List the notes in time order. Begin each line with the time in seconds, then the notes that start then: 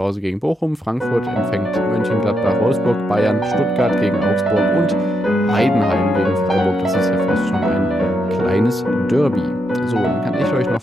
1.00 B2 F#4 B4
1.27 F#5
1.36 F#3 D4 F#4 C#5 E5
1.65 D5
1.74 F#3 D4 F#4 A4 C#5
2.00 B4
2.10 A#2 A#4 C#5
2.37 D5
2.46 F#3 C#4 F#4 A#4 C#5
2.84 F#3 C#4 F#4
3.17 B2 B4 D5
3.42 G5
3.51 F#3 B3 D4 D5 F#5
3.78 E5
3.88 F#3 B3 D4 B4 D5
4.14 C#5
4.21 G2 B4 D5
4.46 E5
4.56 F#3 B3 D4 B4 D5
4.91 F#3 B3 D4
5.24 G#2 G#4 B4
5.49 F#5
5.57 F3 G#3 C#4 C#5 F5
5.82 D#5
5.91 F3 G#3 C#4 G#4 C#5
6.15 B4
6.25 F#2 A#4 C#5
6.50 G5
6.58 F#3 A#3 C#4 C#5 F#5
6.85 E5
6.94 F#3 A#3 C#4 B4 D5
7.19 C#5
7.28 D2 F#3 B3 D4 F#4 B4
7.54 F#5
7.62 E2 G3 B3 D4 B4 E5
7.90 D5
7.99 F#2 F#3 A#3 E4 A#4 C#5
8.28 A#4
8.39 B2 F#4 A#4
8.85 F#3 B3 D4 F#4 B4
9.32 F#3 B3 D4
9.69 B2 B4
9.96 F#5
10.04 F#3 D4 F#4 E5
10.33 D5
10.41 F#3 D4 F#4 C#5
10.67 B4